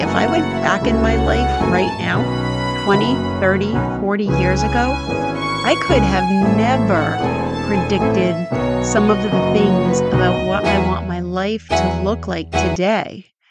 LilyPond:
<<
  \new Staff \with { instrumentName = "Violin section" } { \time 4/4 \key b \mixolydian \tempo 4 = 113 fis''4 e''4 fis''4 gis''8 a''8 | b''2. r4 | gis''8 gis''4. cis'''4 gis''4 | e''4 fis''8 gis''8 a''8 gis''8 e''4 |
cis''4 dis''4 cis''8 b'8 dis''4 | <e'' fis'' gis''>8 r4. <e'' fis'' gis''>8 r4 <e'' fis'' gis''>8 | }
  \new Staff \with { instrumentName = "Bandoneon" } { \time 4/4 \key b \mixolydian <e' fis' a'>4. <e' fis' a'>4. <e' fis' a'>8 r8 | <cis' dis' b'>4. <cis' dis' b'>4. <cis' dis' b'>8 r8 | <cis' e' b'>4. <cis' e' b'>4. <cis' e' b'>8 r8 | <c' e' a'>4. <c' e' a'>4. <c' e' a'>8 r8 |
<b dis' fis'>4. <b dis' fis'>4. <b dis' fis'>8 r8 | <e' fis' gis'>8 r4. <e' fis' gis'>8 r4 <e' fis' gis'>8 | }
  \new Staff \with { instrumentName = "Upright piano" } { \clef bass \time 4/4 \key b \mixolydian <fis, e fis a cis' fis'>4. <cis, cis e a cis' fis'>4. <fis, e fis a cis' fis'>8 r32 gis,,32 a,,32 ais,,32 | <b,, b, dis b cis' fis'>4. <fis,, fis, dis b cis' fis'>4. <b,, b, dis b cis' fis'>8 r8 | <cis, cis e b cis' gis'>4. <gis,, gis, e b cis' gis'>4. <cis, cis e b cis' gis'>8 r8 | <a,, a, e a c' a'>4. <e,, e, e a c' a'>4. <a,, a, e a c' a'>8 r8 |
<b,, b, dis fis b fis'>4. <fis,, fis, dis fis b fis'>4. <b,, b, dis fis b fis'>8 r32 cis,32 d,32 dis,32 | <e fis gis>8 r4. <e fis gis>8 r4 <e fis gis>8 | }
  \new Staff \with { instrumentName = "Double bass" } { \clef bass \time 4/4 \key b \mixolydian fis,,4. cis,4. fis,,8 a,,8 | b,,4. fis,,4. b,,8 r8 | cis,4. gis,,4. cis,8 r8 | a,,4. e,,4. a,,8 r8 |
b,,4. fis,,4. b,,8 d,8 | e,8 r4. e,8 r4 e,8 | }
>>